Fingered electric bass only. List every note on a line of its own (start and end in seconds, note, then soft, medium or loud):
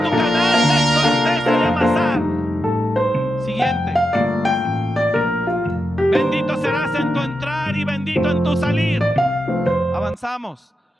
0.12 0.55 A#1 loud
0.63 1.06 D2 medium
1.13 1.56 C2 medium
1.63 1.91 F1 medium
1.96 2.11 G1 medium
2.14 2.64 F1 loud
2.64 3.07 A1 medium
3.14 3.57 C2 medium
3.65 4.07 F1 medium
4.15 4.58 G1 loud
4.65 5.08 A1 medium
5.15 5.58 A#1 loud
5.65 6.08 F1 medium
6.15 6.58 G1 loud
6.65 7.08 A#1 medium
7.16 7.58 C2 medium
7.66 8.09 G1 medium
8.16 8.59 F1 loud
8.66 9.08 A1 medium
9.16 9.67 C2 medium
9.66 10.09 F1 medium